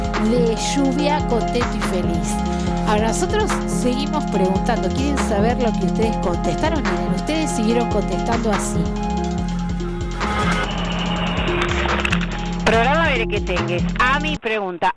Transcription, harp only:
0.00 1.40 F4 medium
0.00 0.56 G#5 loud
0.15 1.81 G#3 medium
0.36 2.02 F3 medium
0.57 0.98 G#5 loud
0.99 2.24 G#5 loud
1.41 3.08 F4 medium
1.83 2.72 G#3 loud
2.04 2.72 F3 medium
2.25 2.66 G#5 loud
2.67 3.92 G#5 loud
3.08 4.76 F4 medium
3.50 5.17 G#3 medium
3.71 5.38 F3 medium
3.92 4.34 G#5 medium
4.34 5.60 G#5 loud
4.76 6.44 F4 loud
5.18 6.07 G#3 medium
5.39 6.07 F3 medium
5.60 6.02 G#5 loud
6.02 7.28 G#5 loud
6.44 8.12 F4 medium
6.86 8.53 G#3 medium
7.07 8.74 F3 medium
7.28 7.70 G#5 loud
7.70 8.96 G#5 loud
8.12 9.79 F4 medium
8.54 9.43 G#3 loud
8.75 9.43 F3 medium
8.96 9.38 G#5 loud
9.38 10.63 G#5 loud
9.80 11.47 F4 medium
10.22 11.88 G#3 medium
10.43 12.09 F3 medium
10.64 11.05 G#5 medium
11.06 12.31 G#5 loud
11.48 13.15 F4 medium
11.90 12.79 G#3 medium
12.11 12.79 F3 medium
12.32 12.73 G#5 medium
12.74 13.99 G#5 loud
13.16 14.37 F4 medium
13.57 14.37 G#3 medium
13.78 14.37 F3 medium
13.99 14.37 G#5 loud

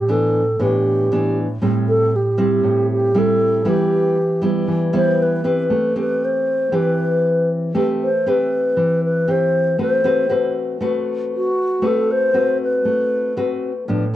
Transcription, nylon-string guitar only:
0.00 0.57 A2 medium
0.08 0.41 E3 soft
0.08 0.42 B3 soft
0.08 0.42 D4 medium
0.60 1.59 A2 medium
0.60 1.07 E3 soft
0.60 1.07 B3 soft
0.60 1.07 D4 medium
1.12 1.46 E3 medium
1.12 1.45 B3 medium
1.12 1.46 D4 medium
1.62 2.61 A2 medium
1.62 2.12 G3 medium
1.62 2.13 C4 soft
1.62 2.13 E4 soft
2.38 3.11 G3 medium
2.38 3.11 C4 medium
2.38 3.11 E4 medium
2.64 3.63 A2 medium
3.15 3.62 G3 medium
3.15 3.62 C4 soft
3.15 3.62 E4 medium
3.65 4.65 E3 medium
3.65 4.16 G3 medium
3.65 4.16 B3 soft
3.65 4.17 E4 medium
4.42 4.89 G3 medium
4.42 4.89 B3 soft
4.42 4.90 E4 medium
4.68 5.68 E3 medium
4.93 5.40 G3 medium
4.93 5.41 B3 medium
4.93 5.41 E4 medium
5.44 5.94 C4 medium
5.44 5.95 G4 medium
5.44 6.43 B4 medium
5.70 6.70 A3 medium
5.95 6.68 C4 medium
5.95 6.69 G4 medium
6.72 7.72 E3 medium
6.72 7.70 C4 soft
6.72 7.71 G4 medium
6.72 7.71 B4 medium
7.75 8.74 A3 medium
7.75 8.07 C4 soft
7.75 8.08 G4 medium
7.75 8.08 B4 medium
8.26 9.24 C4 soft
8.26 9.24 G4 soft
8.26 9.25 B4 medium
8.77 9.76 E3 medium
9.28 9.77 C4 medium
9.28 9.77 G4 soft
9.78 10.78 A3 medium
9.78 10.00 C4 soft
9.78 10.00 F#4 medium
9.78 10.01 B4 medium
10.04 10.26 C4 medium
10.04 10.26 F#4 medium
10.04 10.26 B4 medium
10.29 10.77 C4 medium
10.29 10.77 F#4 soft
10.29 10.77 B4 medium
10.81 11.81 A3 medium
10.81 11.50 C4 soft
10.81 11.50 F#4 soft
10.81 11.50 B4 medium
11.82 12.82 A3 medium
11.82 12.30 C4 medium
11.82 12.30 F#4 soft
11.82 12.30 B4 medium
12.34 13.32 C4 medium
12.34 13.32 F#4 medium
12.34 13.33 B4 medium
12.85 13.85 A3 medium
13.36 13.71 C4 soft
13.36 13.71 F#4 soft
13.36 13.71 B4 medium
13.88 14.16 A2 medium
13.88 14.03 F3 soft
13.88 14.03 B3 soft
13.88 14.04 D4 medium

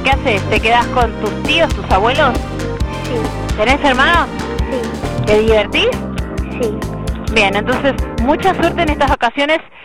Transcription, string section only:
0.14 0.99 D#4 medium
0.14 1.03 C5 loud
1.02 1.46 D#4 medium
1.02 1.46 A#4 loud
1.47 1.88 D#4 medium
1.47 1.91 C5 loud
1.92 2.77 C4 medium
1.92 2.15 D#4 medium
1.92 2.17 A4 loud
2.16 2.77 A#3 medium
2.16 2.76 D#4 medium
2.16 2.58 G4 loud
2.62 2.81 A#4 medium
2.80 3.14 D#4 medium
2.80 3.49 A4 medium
2.80 3.13 C5 loud
3.15 3.65 C4 medium
3.15 3.65 D#4 medium
3.15 3.50 G4 medium
3.50 3.70 A4 medium
3.69 5.24 D4 medium
3.69 5.24 G4 medium
3.69 5.29 A#4 loud

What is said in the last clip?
¿Qué haces? ¿Te quedás con tus tíos, tus abuelos? Sí, ¿Tenés hermanos? sí, ¿Te divertís? sí. Bien, entonces mucha suerte en estas vacaciones